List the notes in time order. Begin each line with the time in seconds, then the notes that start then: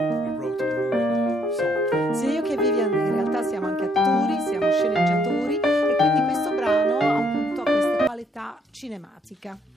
Already playing: D#5
0.10 A#3
0.27 D#4
0.43 G4
0.59 D#4 C5
0.77 G4
0.92 A#3 D5
1.10 A#3
1.26 F4
1.43 G#4
1.59 F4 C5
1.76 G#4
1.92 D#3 A#4
2.09 A#3
2.26 D#4
2.43 G4
2.58 D#4 G#4
2.76 G4
2.93 D#3 G4
3.10 A#3
3.27 D#4
3.45 G4
3.62 D#4
3.80 G4
3.96 G3 G5
4.13 A#3
4.30 D#4
4.46 G4
4.62 D#4 D#5
4.79 G4
4.96 F3 F5
5.13 G#3
5.30 D4
5.47 G#4
5.64 D4 D5
5.83 G#4
5.99 D#3 G5
6.18 C4
6.34 D#4
6.51 G4
6.66 D#4 D#5
6.85 G4
7.01 D3 F5
7.18 A#3
7.34 D4
7.51 F4
7.67 D4 D5
7.84 F4
7.99 C4 D#5